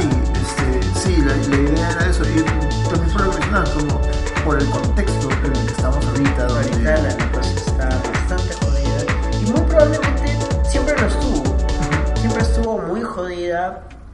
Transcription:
Already playing: A4 A5
0.01 closed hi-hat, shaker
0.11 F#1 C#4 E4 F#4 A4 C#5, kick, closed hi-hat, shaker
0.25 shaker
0.35 F#2, open hi-hat
0.48 clap, closed hi-hat, shaker
0.58 F#1 C#4 E4 F#4 A4 F#5, kick, clap, closed hi-hat, shaker
0.72 shaker
0.82 F#2, open hi-hat
0.96 C#4 E4 F#4 A4 C#5, closed hi-hat, shaker
1.01 closed hi-hat
1.06 A1, kick, closed hi-hat, shaker
1.19 shaker
1.29 A2 C#4 E4 A4 B4 C#5, open hi-hat
1.43 closed hi-hat, shaker
1.53 A1, kick, clap, closed hi-hat, shaker
1.66 C#4 E4 A4 B4 C#5, cross-stick, shaker
1.77 A2, open hi-hat
1.90 cross-stick, closed hi-hat, shaker
2.00 A1 C#4 E4 A4 B4 C#5, kick, closed hi-hat, shaker
2.14 shaker
2.24 A2, open hi-hat
2.37 cross-stick, closed hi-hat, shaker
2.47 A1 C#4 E4 A4 B4 F#5, kick, clap, closed hi-hat, shaker
2.61 shaker
2.71 A2, open hi-hat
2.85 C#4 E4 A4 B4 C#5, closed hi-hat, shaker
2.90 closed hi-hat
2.95 D2, kick, closed hi-hat, shaker
3.08 shaker
3.18 D1 D4 F#4 A4 C#5 D5, open hi-hat
3.32 closed hi-hat, shaker
3.42 D2, kick, clap, closed hi-hat, shaker
3.56 D4 F#4 A4 C#5 D5, cross-stick, shaker
3.66 D1, open hi-hat
3.79 cross-stick, closed hi-hat, shaker
3.89 D2 D4 F#4 A4 C#5 D5, kick, closed hi-hat, shaker
4.03 shaker
4.13 D1, open hi-hat
4.26 cross-stick, clap, closed hi-hat, shaker
4.36 D2 D4 F#4 A4 C#5 D5, kick, clap, closed hi-hat, shaker
4.50 shaker
4.60 A2, open hi-hat
4.74 C#4 E4 A4 B4 C#5, closed hi-hat, shaker
4.79 closed hi-hat
4.84 A1, kick, closed hi-hat, shaker
4.97 shaker
5.07 A2 C#4 E4 A4 B4 C#5, open hi-hat
5.21 closed hi-hat, shaker
5.31 A1, kick, clap, closed hi-hat, shaker
5.44 C#4 E4 A4 B4 C#5, cross-stick, shaker
5.55 A2, open hi-hat
5.68 cross-stick, closed hi-hat, shaker
5.78 A1 C#4 E4 A4 B4 C#5, kick, closed hi-hat, shaker
5.92 shaker
6.02 A2, open hi-hat
6.15 cross-stick, closed hi-hat, shaker
6.25 A1 C#4 E4 A4 B4 F#5, kick, clap, closed hi-hat, shaker
6.39 shaker
6.49 A2, open hi-hat
6.63 C#4 E4 A4 B4 C#5, closed hi-hat, shaker
6.68 closed hi-hat
6.73 F#1, kick, closed hi-hat, shaker
6.86 shaker
6.96 F#2 C#4 E4 F#4 A4 C#5, open hi-hat
7.10 closed hi-hat, shaker
7.20 F#1, kick, clap, closed hi-hat, shaker
7.33 C#4 E4 F#4 A4 C#5, cross-stick, shaker
7.44 F#2, open hi-hat
7.57 cross-stick, closed hi-hat, shaker
7.67 F#1 C#4 E4 F#4 A4 C#5, kick, closed hi-hat, shaker
7.81 shaker
7.91 F#2, open hi-hat
8.04 C#4 E4 F#4 A4 C#5, cross-stick, clap, closed hi-hat, shaker
8.14 F#1 F#4, kick, clap, closed hi-hat, shaker
8.28 shaker
8.38 F#2, open hi-hat
8.52 closed hi-hat, shaker
8.57 closed hi-hat
8.62 A1 C#4 A4 C#5 A5, kick, cross-stick, closed hi-hat, crash, shaker
8.75 C#5, shaker
8.85 A2 C#4 E4 A4 B4 C#5, open hi-hat
8.99 B4, closed hi-hat, shaker
9.09 A1, kick, clap, closed hi-hat, shaker
9.22 C#4 E4 A4 B4 C#5, shaker
9.31 A2 B4, open hi-hat
9.44 B4 A5, closed hi-hat, shaker
9.56 A1 C#4 E4 A4 B4 C#5, kick, closed hi-hat, shaker
9.70 shaker
9.80 A2 A4, open hi-hat
9.93 closed hi-hat, shaker
10.03 A1 C#4 E4 A4 B4 F#5, kick, clap, closed hi-hat, shaker
10.17 shaker
10.27 A2, open hi-hat
10.40 C#4 E4 A4 B4 C#5, closed hi-hat, shaker
10.46 closed hi-hat
10.51 D2 D4 C#5, kick, cross-stick, closed hi-hat, shaker
10.64 C#5, shaker
10.74 D1 D4 F#4 A4 B4 C#5 D5, open hi-hat
10.88 closed hi-hat, shaker
10.98 D2, kick, clap, closed hi-hat, shaker
11.11 D4 F#4 A4 C#5 D5, shaker
11.18 D1 F#5 C#6, open hi-hat
11.35 closed hi-hat, shaker
11.45 D2 D4 F#4 A4 C#5 D5, kick, closed hi-hat, shaker
11.59 shaker
11.69 D1, cross-stick, open hi-hat
11.82 clap, closed hi-hat, shaker
11.92 D2 D4 F#4 A4 C#5 D5, kick, clap, closed hi-hat, shaker
12.06 shaker
12.16 A2 C#4, cross-stick, open hi-hat
12.30 C#4 E4 A4 B4 C#5, closed hi-hat, shaker
12.35 closed hi-hat
12.40 A1 B4 C#5, kick, cross-stick, closed hi-hat, shaker
12.53 C#5, shaker
12.61 A2 C#4 E4 A4 B4 C#5 A5, open hi-hat

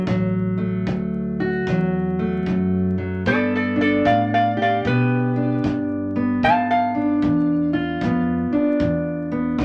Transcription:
Already playing: A3
0.07 A1 D2 F#3, kick
0.58 A3
0.87 D2, kick
1.40 F#4
1.67 D2 E2 F#3, kick
2.19 A3
2.46 D2 F#2, kick
2.98 F#3
3.26 G2 B3 A4 D5, kick
3.55 A4 D5
3.76 D4
3.81 A4 D5
4.05 G2 A2 D5 F5, kick
4.34 D5 F5
4.57 G4
4.62 D5 F5
4.85 G2 B2 B3 B4, kick
5.36 D4
5.64 G2, kick
6.16 B3
6.43 G#2 B3 F5 A5, kick
6.71 F5
6.95 D4
7.22 E2 G#2, kick
7.73 F4
8.01 F2 G#2 B3, kick
8.51 D4, muted upright bass stroke
8.80 E2 G#2, kick
9.32 B3
9.59 D2 F#3, kick

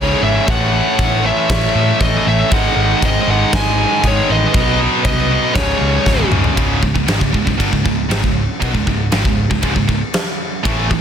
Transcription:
Already playing: C#2 G#2 C#3
0.00 G#4 C#5
0.21 G#1 C#2 G#2 C#3 C#5 E5
0.46 A1 A2 E3 A3 C#5, kick, crash
0.50 F#5
0.72 A2 E3 A3
0.98 A1 A2 E3 A3, kick, crash
1.23 A2 E3 A3 C#5 E5
1.49 A1 A2 E3 A3, kick, snare, crash
1.74 A2 E3 A3
1.98 A1 A2 E3 A3 D#5, kick, crash
2.04 A4
2.25 A1 A2 E3 A3 E5
2.30 C#5
2.50 G#1 G#2 D#3 G#3 F#5, kick, crash
2.54 D#5
2.75 G#1 G#2 D#3 G#3
3.01 G#1 G#2 D#3 G#3, kick, crash
3.06 C5 D#5
3.26 G#1 G#2 D#3 G#3
3.30 G#2 D#5 F#5
3.51 G#1 G#2 D#3 G#3, kick, snare, crash
3.55 D#5 G#5
3.77 G#2 D#3 G#3
4.03 G#2 D#3 G#3 G#4, kick, crash
4.07 C#5
4.27 A1 G#2 D#3 G#3 B4
4.32 D#5
4.53 B1 B2 F#3 B3, kick, crash
4.78 B2 F#3 B3
5.03 C2 B2 F#3 B3 B4 D#5, kick, crash
5.28 B2 F#3 B3
5.32 B2
5.54 C#1 C#2 G#2 C#3 G#4 C#5, kick, snare, crash
5.79 C#2 G#2 C#3
6.04 C#1 C#2 G#2 C#3, kick, snare
6.19 high tom
6.30 C#1 C#2 G#2 C#3, mid tom
6.34 C#2
6.44 floor tom
6.56 C#1 C#2 G#2 C#3, kick, ride bell
6.82 C#1 C#2 G#2, kick
6.94 C#1 C#2 G#2, kick
7.06 G#1 G#2 D#3, snare, ride bell
7.20 C#1 C#2 G#2, kick
7.32 C#1 C#2 G#2, kick
7.45 C#1 C#2 G#2, kick
7.58 G1 G2 D3, kick, ride bell
7.71 C#1 C#2 G#2, kick
7.84 C#1 C#2 G#2, kick
8.10 G#1 G#2 D#3, snare, ride bell
8.23 C#1 C#2 G#2, kick
8.60 B1 B2 F#3, kick, ride bell
8.73 C#1 C#2 G#2, kick
8.87 C#1 C#2 G#2, kick
9.12 G#1 G#2 D#3, snare, ride bell
9.24 C#1 C#2 G#2, kick
9.50 C#1 C#2 G#2, kick
9.62 C#1 C#2 G#2, kick, ride bell
9.75 C#1 C#2 G#2, kick
9.88 C#1 C#2 G#2, kick
10.14 snare, ride bell
10.64 A1 A2 E3 A3, kick, ride bell
10.90 A1 A2 E3, kick

